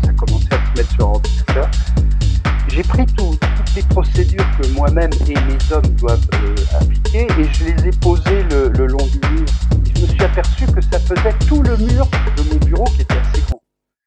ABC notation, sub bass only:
X:1
M:4/4
L:1/16
Q:"Swing 16ths" 1/4=124
K:Bbdor
V:1 name="Sub bass" clef=bass
z2 B,,, z3 B,,, B,,, z2 B,,, z3 B,,, B,,, | z2 B,,, z3 B,,, B,,, z2 B,,, z3 B,,, C,, | z2 C,, z3 C,, C,, z2 C,, z3 C,, C,, | z2 C,, z3 C,, C,, z2 C,, z3 C,, B,,, |
z2 B,,, z3 B,,, B,,, z2 B,,, z3 B,,, B,,, | z2 B,,, z3 B,,, B,,, z2 B,,, z3 B,,, C,, | z2 C,, z3 C,, C,, z2 C,, z3 C,, C,, |]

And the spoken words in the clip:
ça commençait à se mettre sur ordinateur. J'ai pris toutes les procédures que moi-même et mes hommes doivent euh, appliquer et je les ai posées le, le, long du mur. Et je me suis aperçu que ça faisait tout le mur de mon bureau qui était assez grand.